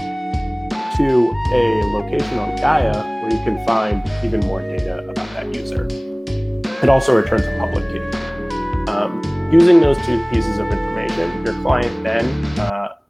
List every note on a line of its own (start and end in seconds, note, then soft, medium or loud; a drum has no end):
0.00 0.68 F#3 medium
0.00 0.68 D4 medium
0.00 0.69 E4 medium
0.00 0.70 A4 medium
0.00 0.68 F#5 loud
0.33 0.64 E1 medium
0.33 kick medium
0.33 closed hi-hat medium
0.70 1.36 A5 loud
0.70 snare loud
0.70 closed hi-hat medium
0.95 kick medium
1.09 open hi-hat soft
1.31 1.43 G1 medium
1.31 2.01 A#5 loud
1.43 2.76 G#1 medium
1.43 2.14 G#3 medium
1.43 2.14 C#4 medium
1.43 2.15 F#4 medium
1.43 2.15 A#4 medium
1.43 kick loud
1.43 closed hi-hat medium
1.81 kick medium
1.81 closed hi-hat medium
2.00 2.10 F5 medium
2.08 2.84 F#5 medium
2.19 snare medium
2.19 closed hi-hat medium
2.41 2.52 G#3 medium
2.41 2.52 C#4 medium
2.41 2.53 F#4 medium
2.41 2.54 A#4 medium
2.54 3.64 G#3 medium
2.54 3.65 C#4 medium
2.54 3.65 F#4 medium
2.54 closed hi-hat medium
2.64 3.69 C#5 medium
2.80 2.91 F#1 medium
2.80 3.58 G#5 loud
2.80 kick medium
2.94 closed hi-hat medium
3.31 3.61 G#1 medium
3.31 closed hi-hat medium
3.57 4.06 F#5 medium
3.68 snare loud
3.68 closed hi-hat medium
3.91 kick medium
4.05 4.35 G1 medium
4.05 4.28 D#5 medium
4.05 snare soft
4.05 open hi-hat soft
4.31 5.37 D#5 medium
4.40 5.72 G#1 medium
4.40 5.10 G#3 medium
4.40 5.11 C#4 medium
4.40 5.11 F#4 medium
4.40 5.12 A#4 medium
4.40 kick loud
4.40 closed hi-hat medium
4.78 kick medium
4.78 closed hi-hat medium
5.16 snare medium
5.16 closed hi-hat medium
5.37 5.48 G#3 medium
5.37 5.49 C#4 medium
5.37 5.49 F#4 medium
5.37 5.50 G#4 loud
5.51 6.61 G#3 medium
5.51 6.61 C#4 medium
5.51 6.62 F#4 medium
5.51 6.62 C#5 medium
5.51 closed hi-hat medium
5.77 5.88 A#1 medium
5.77 kick medium
5.90 closed hi-hat medium
6.27 6.57 G#1 medium
6.27 closed hi-hat medium
6.64 7.28 C#5 loud
6.64 snare loud
6.64 closed hi-hat medium
6.88 kick medium
7.02 open hi-hat soft
7.24 7.36 D#1 medium
7.24 7.72 D5 loud
7.36 8.68 E1 medium
7.36 8.06 F#3 medium
7.36 8.07 D4 medium
7.36 8.07 E4 medium
7.36 8.08 A4 medium
7.36 kick loud
7.36 closed hi-hat medium
7.72 7.78 D5 medium
7.72 kick medium
7.72 closed hi-hat medium
7.77 8.51 C#5 loud
8.12 snare medium
8.12 closed hi-hat medium
8.34 8.45 F#3 medium
8.34 8.45 D4 medium
8.34 8.46 E4 medium
8.34 8.46 G#4 medium
8.47 9.57 F#3 medium
8.47 9.58 D4 medium
8.47 9.58 E4 medium
8.47 9.59 F#4 medium
8.47 8.87 B4 loud
8.47 closed hi-hat medium
8.73 8.84 E1 medium
8.73 kick medium
8.87 12.53 A4 loud
8.87 closed hi-hat medium
9.23 9.54 F#1 medium
9.23 closed hi-hat medium
9.60 snare loud
9.60 closed hi-hat medium
9.84 kick medium
9.97 10.27 D#1 medium
9.97 snare soft
9.97 open hi-hat soft
10.33 11.65 E1 medium
10.33 11.03 F#3 medium
10.33 11.03 D4 medium
10.33 11.04 E4 medium
10.33 10.43 A4 medium
10.33 kick loud
10.33 closed hi-hat medium
10.43 11.08 B4 medium
10.71 kick medium
10.71 closed hi-hat medium
11.09 snare medium
11.09 closed hi-hat medium
11.30 11.41 F#3 medium
11.30 11.41 D4 medium
11.30 11.42 E4 medium
11.30 11.42 A4 medium
11.44 12.53 F#3 medium
11.44 12.54 D4 medium
11.44 12.55 E4 medium
11.44 12.55 A4 medium
11.44 closed hi-hat medium
11.69 11.80 F#1 medium
11.69 kick medium
11.82 12.13 E2 medium
11.82 snare soft
11.82 closed hi-hat medium
12.07 snare medium
12.20 12.50 D2 medium
12.20 snare medium
12.20 closed hi-hat medium
12.43 snare medium
12.56 12.70 A1 medium
12.56 snare medium
12.56 closed hi-hat medium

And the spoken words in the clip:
to a location on Gaia where you can find even more data about that user. It also returns a public key. Um, using those two pieces of information, your client then uh,